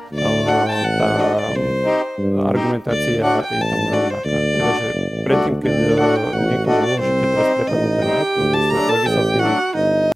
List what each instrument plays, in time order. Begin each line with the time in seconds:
0.11 tuba D2, violin D5
0.46 accordion A3 D4 F#4, violin F#5
0.66 violin G5 A5
0.74 violin G5
0.81 tuba A1, violin F#5
1.15 accordion A3 D4 F#4
1.20 violin D#5
1.38 violin D5
1.49 tuba C2
1.56 violin C5
1.83 accordion C4 D#4 G4
2.18 tuba G2
2.54 accordion C4 D#4 G4
2.86 tuba D2
2.90 violin D5
3.22 accordion A3 D4 F#4, violin F#5
3.43 violin G5
3.55 tuba A1
3.61 violin A5
3.89 accordion A3 D4 F#4, violin D5
4.10 violin C5
4.25 tuba D2, violin D5
4.59 accordion A3 D4 F#4
4.94 tuba F#1
5.11 tuba A1
5.27 tuba C2, accordion A3 D4 F#4
5.44 tuba D2
5.62 tuba D2, clarinet D4, violin D5
5.72 clarinet C4
5.79 clarinet D4
5.97 accordion A3 D4 F#4, violin F#5
6.16 violin G5
6.32 tuba A1, clarinet F#4, violin F#5
6.38 clarinet D#4
6.45 clarinet F#4
6.67 accordion A3 D4 F#4, violin D#5
6.84 violin D5
7.00 tuba C2, clarinet C4, violin C5
7.35 accordion G3 C4 D#4
7.68 tuba A1, clarinet D#4, violin D#5
8.02 accordion G3 C4 D#4, clarinet G4, violin G5
8.36 tuba D2
8.54 violin A5
8.70 accordion F#3 A3, violin A#5
8.74 accordion D4
8.89 clarinet A4, violin A5
8.94 clarinet A4 A#4
9.05 tuba A1, clarinet G4, violin G5
9.39 accordion F#3 A3 D4, clarinet F#4, violin F#5
9.73 tuba G1, clarinet D#4, violin D#5